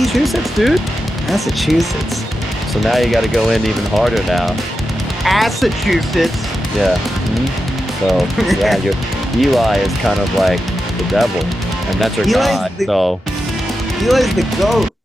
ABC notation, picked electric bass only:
X:1
M:4/4
L:1/16
Q:1/4=145
K:Dm
V:1 name="Picked electric bass" clef=bass
D,,, B,,, D,,, _E,,,2 D,,, D,,, D,,, D,,, D,,, D,,, D,,, F,,, z D,,, D,,, | D,,, B,,, F,,, D,,, D,,, z D,,, ^G,,, =G,,, D,,, D,,, F,,, D,,, D,,, _E,,, D,,, | D,,, B,,, D,,, _E,,,2 D,,, D,,, D,,, D,,, D,,, D,,, D,,, F,,, z D,,, D,,, | D,,, B,,, F,,, D,,, D,,, z D,,, ^G,,, =G,,, D,,, D,,, F,,, D,,, D,,, _E,,, D,,, |
F,,, C,, F,,, F,,,2 F,,, F,,, F,,, F,,, F,,, F,,, F,,, G,,, z F,,, F,,, | F,,, C,, G,,, F,,, F,,, z F,,, B,,, B,,, F,,, F,,, G,,, F,,, F,,, F,,, F,,, | B,,, F,, B,,, B,,,2 B,,, B,,, B,,, B,,, B,,, B,,, B,,, C,, z B,,, B,,, | B,,, F,, C,, B,,, B,,, z C,, B,,, z8 |
D,,, D,,, D,,, ^G,,,2 D,,, D,,, D,,, D,,, G,,, D,,, D,,, D,,, D,,,2 _E,,, |]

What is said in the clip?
Massachusetts, dude. Massachusetts. So now you got to go in even harder now. Massachusetts. Yeah. Mm-hmm. So yeah, your Eli is kind of like the devil, and that's your Eli's god. the- so Eli's the goat.